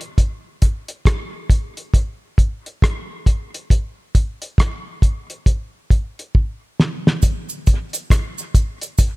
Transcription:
0.01 closed hi-hat
0.18 kick, closed hi-hat
0.62 kick, closed hi-hat
0.88 closed hi-hat
1.05 kick, cross-stick, closed hi-hat
1.50 kick, closed hi-hat
1.77 closed hi-hat
1.94 kick, closed hi-hat
2.38 kick, closed hi-hat
2.66 closed hi-hat
2.82 kick, cross-stick, closed hi-hat
3.26 kick, closed hi-hat
3.54 closed hi-hat
3.70 kick, closed hi-hat
4.15 kick, closed hi-hat
4.42 closed hi-hat
4.58 kick, cross-stick, closed hi-hat
5.02 kick, closed hi-hat
5.30 closed hi-hat
5.46 kick, closed hi-hat
5.90 kick, closed hi-hat
6.19 closed hi-hat
6.35 kick
6.80 snare
7.07 snare
7.22 kick, closed hi-hat, cabasa
7.49 cabasa
7.67 kick, closed hi-hat, cabasa
7.93 closed hi-hat, cabasa
8.10 kick, cross-stick, closed hi-hat, cabasa
8.38 cabasa
8.55 kick, closed hi-hat, cabasa
8.81 closed hi-hat, cabasa
8.98 kick, closed hi-hat, cabasa

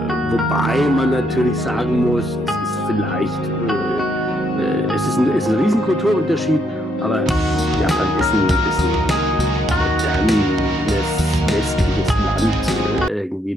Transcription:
Already playing: D#2 D#3 F#3 A#3 D#4
0.08 D#3 F#4 G#4
0.39 A#3 A#4
0.68 F#3 F#4
0.99 A#3
1.28 F#3
1.58 D#4
1.88 F#3
2.18 A#3
2.48 G#2 D#3 C4 F#4 G#4 A#4
2.78 C4
3.08 F#3
3.38 C4
3.68 F#3 F#4
3.98 D#4 F#4
4.28 F#3
4.58 C4
4.88 G#2 G#4 C5
5.18 C4
5.49 F#3
5.78 C4
6.09 F#3
6.39 D#4
6.69 F#3
6.99 C4
7.26 D#2 D#3 F#3 D#4 A#4 D#5 F#5 D#6, kick, floor tom, crash, tambourine
7.30 D#4 F#4 A#4
7.59 A#3, tambourine
7.74 floor tom
7.89 F#3 G#4, snare, tambourine
8.19 C#4 A#4, floor tom
8.34 D#4
8.48 F#3 A#3 D#4 F#4 A#4, kick, floor tom, tambourine
8.53 A#4
8.79 D#2 F#3, tambourine
8.94 floor tom
9.08 C#2 F#3 D#4 F#4 G#4, snare, tambourine
9.13 A#4
9.39 C#2 F#3, tambourine
9.68 D#2 D#3 F#3 D#4 F#4 A#4 F6, floor tom, tambourine
9.97 A#3 F#4 A#4, tambourine
10.03 D#4
10.14 floor tom
10.29 F#3, snare, tambourine
10.58 D#4, floor tom
10.87 F#3 A#3 D#4, floor tom, tambourine
10.91 F#4 A#4
11.18 D#2 F#3, tambourine
11.34 floor tom
11.47 C#2 F#3 D#4 F#4, snare, tambourine
11.52 A#4
11.78 F#1 F#3, kick, tambourine
12.07 G#1 G#2 D#3 F#3 C4 D#4 F#4 G#4 C5 F#5 G#5 D#6, kick, floor tom, tambourine
12.37 C4 F#4 G#4, tambourine
12.42 F#3
12.53 floor tom
12.68 F#3, snare, tambourine
12.98 D#4 F#4, floor tom

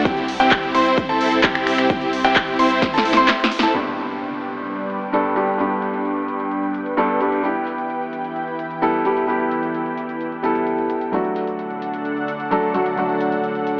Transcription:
0.05 C2 C4 E4 G4 C5 E5 G5, kick, closed hi-hat
0.17 closed hi-hat
0.28 open hi-hat, ride
0.40 C2 C4 E4 G4 G5, closed hi-hat
0.51 kick, clap, closed hi-hat
0.63 closed hi-hat
0.75 C2 C4 E4 C5 C6, open hi-hat, ride
0.86 closed hi-hat
0.98 kick, closed hi-hat
1.09 C2 C4 E4 A4 A5, closed hi-hat
1.21 open hi-hat, ride
1.32 closed hi-hat
1.43 C2 C4 E4 G4 G5, kick, clap, closed hi-hat
1.55 finger snap, closed hi-hat
1.67 finger snap, open hi-hat, ride
1.78 finger snap, closed hi-hat
1.90 C2 E4 G4 G5, kick, closed hi-hat
2.01 closed hi-hat
2.13 open hi-hat, ride
2.24 C2 C4 E4 G4 G5, finger snap, closed hi-hat
2.36 kick, clap, closed hi-hat
2.48 closed hi-hat
2.59 C2 C4 E4 C5 C6, open hi-hat, ride
2.71 closed hi-hat
2.82 kick, snare, closed hi-hat
2.94 C2 C4 E4 A4 A5, snare, open hi-hat
3.05 open hi-hat, ride
3.13 C2 C4 E4 C5 C6, snare, closed hi-hat
3.28 snare, clap, closed hi-hat
3.40 snare, closed hi-hat
3.51 open hi-hat, ride
3.59 C4 E4 A4 A5, snare, closed hi-hat
3.73 G2 G3 B3 D4 G4 B4 G5, impact
3.98 closed hi-hat
4.09 closed hi-hat
4.21 closed hi-hat
4.32 closed hi-hat
4.44 closed hi-hat
4.55 closed hi-hat
4.67 closed hi-hat
4.78 closed hi-hat
4.90 closed hi-hat
5.01 closed hi-hat
5.12 G2 G3 B3 D4 A4, closed hi-hat
5.25 closed hi-hat
5.36 G2 G3 B3 D4 G4, closed hi-hat
5.48 closed hi-hat
5.58 G2 G3 B3 D4 G4, closed hi-hat
5.71 closed hi-hat
5.82 closed hi-hat
5.94 closed hi-hat
6.05 closed hi-hat
6.17 closed hi-hat
6.28 closed hi-hat
6.40 closed hi-hat
6.51 closed hi-hat
6.63 closed hi-hat
6.75 closed hi-hat
6.86 closed hi-hat
6.97 G2 G3 B3 D4 A4, closed hi-hat
7.09 closed hi-hat
7.20 G3 B3 D4 G4, closed hi-hat
7.32 closed hi-hat
7.42 E3 G3 B3 E4 G4, closed hi-hat
7.55 closed hi-hat
7.67 closed hi-hat
7.78 closed hi-hat
7.90 closed hi-hat
8.01 closed hi-hat
8.13 closed hi-hat
8.24 closed hi-hat
8.36 closed hi-hat
8.48 closed hi-hat
8.59 closed hi-hat
8.71 closed hi-hat
8.82 G3 B3 E4 A4, closed hi-hat
8.94 closed hi-hat
9.05 G3 B3 E4 G4, closed hi-hat
9.17 closed hi-hat
9.27 G3 B3 E4 G4, closed hi-hat
9.40 closed hi-hat
9.51 closed hi-hat
9.63 closed hi-hat
9.75 closed hi-hat
9.86 closed hi-hat
9.98 closed hi-hat
10.09 closed hi-hat
10.21 closed hi-hat
10.32 closed hi-hat
10.43 G3 B3 E4 A4, closed hi-hat
10.55 closed hi-hat
10.67 closed hi-hat
10.78 closed hi-hat
10.90 closed hi-hat
11.01 closed hi-hat
11.12 D3 F#3 A3 D4 F#4 A4 F#5, closed hi-hat
11.24 closed hi-hat
11.36 closed hi-hat
11.48 closed hi-hat
11.59 closed hi-hat
11.71 closed hi-hat
11.82 closed hi-hat
11.94 closed hi-hat
12.05 closed hi-hat
12.17 closed hi-hat
12.28 closed hi-hat
12.40 closed hi-hat
12.51 F#3 A3 D4 A4, closed hi-hat
12.63 closed hi-hat
12.74 F#3 A3 D4 F#4, closed hi-hat
12.86 closed hi-hat
12.96 F#3 A3 D4 F#4, closed hi-hat
13.09 closed hi-hat
13.21 closed hi-hat
13.32 closed hi-hat
13.44 closed hi-hat
13.55 closed hi-hat
13.67 closed hi-hat

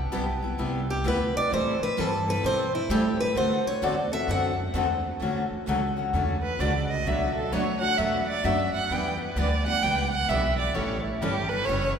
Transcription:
Already playing: C2 F#5
0.12 B1 C3 G3 B3 E4 G4
0.42 B3 E4 G4
0.59 C2 C3 G3 B3 E4 G4
0.90 G4
1.05 D2 C3 G3 B3 E4 G4 B4
1.35 D5, muted upright bass stroke
1.52 A2 E3 G3 C4 E4 A4 C5
1.81 B4, muted upright bass stroke
1.98 G2 E3 G3 C4 E4 A4
2.28 C4 E4 A4 B4
2.44 B2 E3 G3 C4 E4 A4 C5
2.75 E4
2.90 A2 E3 G3 C4 E4 G4 A4
3.20 B4
3.35 D2 D3 A3 C4 F#4 A4 C5
3.65 C#5, muted upright bass stroke
3.82 E2 D3 A3 C4 F#4 A4 D5
4.12 C4 F#4 A4 E5
4.28 F#2 D3 A3 C4 F#4 A4 F#5
4.74 E2 D3 A3 C4 F#4 A4
5.20 D2 D3 F#3 A3 C#4 F#4 A4
5.50 muted upright bass stroke
5.67 C#2 D3 F#3 A3 C#4 F#4 A4
5.97 A3 C#4 F#4
6.13 E2 D3 F#3 A3 C#4 F#4 A4
6.42 B4
6.59 C#2 D3 F#3 A3 C#4 F#4 A4 D5
6.90 D#5
7.04 B1 B2 F#3 A3 D4 F#4 B4 E5
7.35 A4
7.51 D2 B2 F#3 A3 D4 F#4 B4 C#5
7.81 A3 D4 F#4 F#5
7.98 E2 B2 F#3 A3 D4 F#4 B4 E5
8.29 D5
8.44 F#2 B2 F#3 A3 D4 F#4 B4 E5
8.74 F#5, muted upright bass stroke
8.90 E2 E3 G3 B3 D4 E4 G4 B4 G5
9.21 B4
9.36 D2 E3 G3 B3 D4 E4 G4 B4 D5
9.66 B3 D4 G4 F#5
9.82 C#2 E3 G3 B3 D4 E4 G4 B4 G5
10.12 F#5
10.29 B1 E3 G3 B3 D4 E4 G4 B4 E5
10.58 D5
10.74 A1 E3 G3 C#4 E4 A4 C#5
11.04 E4
11.21 G1 E3 G3 C#4 E4 G4 A4
11.48 E4 A4 B4
11.53 C#4
11.65 F#1 E3 C#5
11.69 G3 C#4 E4 A4

